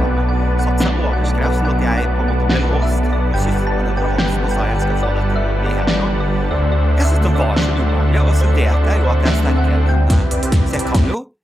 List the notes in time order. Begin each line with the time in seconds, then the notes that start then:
Already playing: B1 B2 A3 B3 D4 B4 D5 F#5 A5
0.29 F#5
0.59 F#5
0.80 F#5, snare
1.13 F#5
1.22 B2 A3 D4 D5
1.43 B2 A3 D4 B4 F#5
1.63 B2 A3 D4 F#5
1.67 B4
1.98 F#5
2.28 F#5
2.49 F#5, snare
2.68 B2 A3 D4
2.72 D5
2.82 E5
3.13 D5
3.34 G1 G3 D4 F#4 G4 A4 B4 F#5 G5 A5
3.46 G4
3.55 B4
3.67 D5 A5
3.76 F#4
3.88 G4
3.97 B4 G5
4.09 D5
4.18 F#4 G5, snare
4.30 G4
4.40 B4
4.51 D5 G5
4.61 F#4
4.72 G4
4.82 B4 G5
4.94 D5
5.03 F#4 D5
5.15 G4
5.24 B4
5.36 D5 E5
5.45 F#4
5.57 G4
5.66 B4 D5
5.78 D5
5.87 F#4 D5, snare
5.99 G4
6.09 B4
6.20 D5
6.30 F#4
6.41 G4
6.51 D2 D3 A3 C4 D4 E4 F#4 A4 C5 D5 E5 F#5
6.63 D5
6.72 F#4 D5
6.84 A4
6.93 C5
7.05 D5 E5
7.14 F#4
7.26 A4
7.35 C5 D5
7.47 D5
7.56 F#4 D5, snare
7.68 A4
7.78 C5
7.89 D5
7.99 F#4
8.10 A4
8.20 C5 D5
8.32 D5
8.41 F#4 C5
8.53 A4
8.62 C5
8.74 D5
8.83 F#4
8.95 A4
9.04 C5
9.16 D5
9.25 F#4 E5, snare, swell
9.37 A4
9.47 F#4
9.58 C5 F#5
9.68 F#5
9.79 F#4
9.89 F#4 G5
10.01 D5
10.08 C2 C3 G3 C4 D4 E4 G4 B4 D5 E5, kick, snare, closed hi-hat, riser
10.22 G4
10.31 C2 C4 G4 B4 D5 E5, closed hi-hat
10.43 C2 C4 G4 B4 C5 D5 E5, closed hi-hat
10.52 C2 C4 E4 G4 B4 D5 E5, kick, snare, closed hi-hat
10.64 G4
10.73 C2 C4 G4 B4 D5 A5, closed hi-hat
10.79 closed hi-hat
10.85 C2 C4 G4 B4 C5 D5 E5
10.94 C2 C4 E4 G4 B4 D5 E5, kick, snare, closed hi-hat
11.06 G4